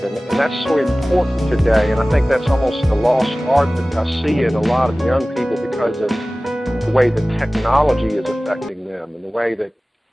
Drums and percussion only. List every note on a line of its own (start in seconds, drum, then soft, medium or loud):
0.15 closed hi-hat soft
0.15 shaker soft
0.30 snare loud
0.30 closed hi-hat medium
0.30 shaker medium
0.66 closed hi-hat medium
0.66 shaker medium
0.86 closed hi-hat soft
0.86 shaker soft
1.02 closed hi-hat medium
1.02 shaker medium
1.38 closed hi-hat medium
1.38 shaker soft
1.59 kick medium
1.59 closed hi-hat soft
1.59 shaker soft
1.74 snare loud
1.74 closed hi-hat medium
1.74 shaker medium
1.97 closed hi-hat soft
2.11 kick medium
2.11 closed hi-hat medium
2.11 shaker soft
2.31 closed hi-hat soft
2.31 shaker medium
2.47 kick medium
2.47 closed hi-hat medium
2.47 shaker medium
2.67 closed hi-hat soft
2.83 kick loud
2.83 closed hi-hat medium
2.83 shaker soft
3.04 closed hi-hat soft
3.04 shaker soft
3.20 snare loud
3.20 closed hi-hat medium
3.20 shaker medium
3.39 closed hi-hat soft
3.56 closed hi-hat medium
3.56 shaker medium
3.75 closed hi-hat soft
3.75 shaker soft
3.92 closed hi-hat medium
4.12 closed hi-hat soft
4.28 closed hi-hat medium
4.49 closed hi-hat soft
4.63 snare loud
4.63 closed hi-hat medium
4.86 closed hi-hat soft
4.99 closed hi-hat medium
5.20 closed hi-hat soft
5.37 closed hi-hat medium
5.56 closed hi-hat soft
5.73 closed hi-hat medium
5.94 closed hi-hat soft
6.09 snare loud
6.09 closed hi-hat medium
6.46 closed hi-hat medium
6.66 closed hi-hat soft
6.81 closed hi-hat medium
7.02 closed hi-hat soft
7.17 closed hi-hat medium
7.39 closed hi-hat soft
7.53 snare loud
7.53 closed hi-hat medium
7.75 closed hi-hat soft
7.89 closed hi-hat medium
8.10 closed hi-hat soft
8.26 closed hi-hat medium
8.46 closed hi-hat soft
8.62 closed hi-hat medium